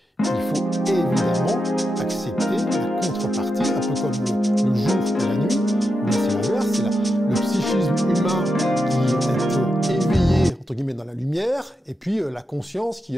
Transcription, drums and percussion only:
0.24 cabasa
0.55 cabasa
0.73 cabasa
0.86 cabasa
1.17 cabasa
1.34 cabasa
1.48 cabasa
1.65 cabasa
1.78 cabasa
1.96 cabasa
2.10 cabasa
2.40 cabasa
2.58 cabasa
2.71 cabasa
3.02 cabasa
3.20 cabasa
3.33 cabasa
3.64 cabasa
3.82 cabasa
3.96 cabasa
4.13 cabasa
4.26 cabasa
4.44 cabasa
4.57 cabasa
4.88 cabasa
5.06 cabasa
5.20 cabasa
5.50 cabasa
5.68 cabasa
5.81 cabasa
6.12 cabasa
6.30 cabasa
6.43 cabasa
6.61 cabasa
6.74 cabasa
6.92 cabasa
7.05 cabasa
7.36 cabasa
7.53 cabasa
7.67 cabasa
7.97 cabasa
8.15 cabasa
8.29 cabasa
8.46 cabasa
8.59 cabasa
8.77 cabasa
8.90 cabasa
9.08 cabasa
9.21 cabasa
9.39 cabasa
9.52 cabasa
9.83 cabasa
10.01 cabasa
10.13 kick, cabasa
10.45 cabasa

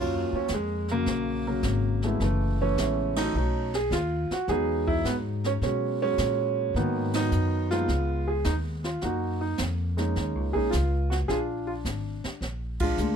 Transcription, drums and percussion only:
0.48 snare, hi-hat pedal
0.88 snare
1.06 brush sweep, snare
1.62 snare, hi-hat pedal
2.02 snare
2.20 brush sweep, snare
2.78 snare, hi-hat pedal
3.16 snare, ride
3.35 brush sweep
3.74 snare
3.91 snare, hi-hat pedal
4.31 snare
4.48 brush sweep, snare
4.88 kick
5.05 snare, hi-hat pedal
5.44 snare
5.62 brush sweep, snare
6.18 snare, hi-hat pedal
6.76 brush sweep, snare
7.13 snare, ride
7.32 hi-hat pedal
7.71 snare
7.88 brush sweep, snare
8.44 snare, hi-hat pedal
8.84 snare
9.01 brush sweep, snare
9.57 snare, hi-hat pedal
9.98 snare
10.16 brush sweep, snare
10.72 snare, hi-hat pedal
11.12 snare
11.29 brush sweep, snare
11.85 snare, hi-hat pedal
12.24 snare
12.42 brush sweep, snare
12.80 kick, ride
12.98 hi-hat pedal

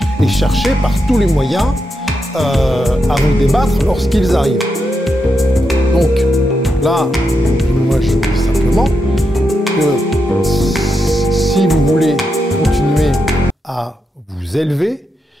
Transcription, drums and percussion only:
0.02 kick, shaker
0.19 djembe tone, djembe bass
0.33 shaker
0.50 djembe bass, shaker
0.65 finger snap, shaker
0.96 kick, shaker
1.14 shaker
1.28 shaker
1.59 kick, djembe slap, shaker
1.76 djembe tone, shaker
1.91 shaker
2.08 finger snap, kick, djembe slap, shaker
2.22 shaker
2.40 djembe tone, shaker
2.54 kick, shaker
2.71 djembe tone
2.86 kick, shaker
3.03 djembe bass, shaker
3.17 finger snap, shaker
3.49 shaker
3.66 shaker
3.80 kick, shaker
4.12 kick, shaker
4.29 djembe slap, djembe tone, shaker
4.44 shaker
4.61 finger snap, shaker
4.75 shaker
4.93 shaker
5.07 kick, shaker
5.24 djembe tone
5.38 shaker
5.56 djembe bass, shaker
5.70 finger snap, shaker
6.02 kick, shaker
6.19 shaker
6.34 shaker
6.65 kick, djembe slap, shaker
6.82 djembe tone, shaker
6.97 shaker
7.14 finger snap, kick, djembe slap, shaker
7.29 shaker
7.45 djembe tone, shaker
7.60 kick, shaker
7.76 djembe tone
7.91 kick, shaker
8.08 djembe bass, shaker
8.23 finger snap, shaker
8.55 shaker
8.72 shaker
8.86 kick, shaker
9.18 kick, shaker
9.35 djembe slap, djembe tone, shaker
9.50 shaker
9.67 finger snap, shaker
9.81 shaker
9.98 shaker
10.12 kick, shaker
10.29 djembe tone
10.44 shaker
10.61 djembe bass, shaker
10.76 finger snap, djembe slap, shaker
10.93 shaker
11.07 kick, shaker
11.25 shaker
11.39 shaker
11.56 shaker
11.70 djembe slap, shaker
11.88 djembe tone, shaker
12.02 shaker
12.19 finger snap, djembe slap, shaker
12.33 shaker
12.51 djembe tone, shaker
12.65 kick, closed hi-hat, shaker
12.97 kick, shaker
13.14 closed hi-hat, shaker
13.28 finger snap, closed hi-hat, shaker

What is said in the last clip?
et chercher par tous les moyens euh, à vous débattre lorsqu'ils arrivent. Donc là, moi je vous dis simplement que si vous voulez continuer à vous élever,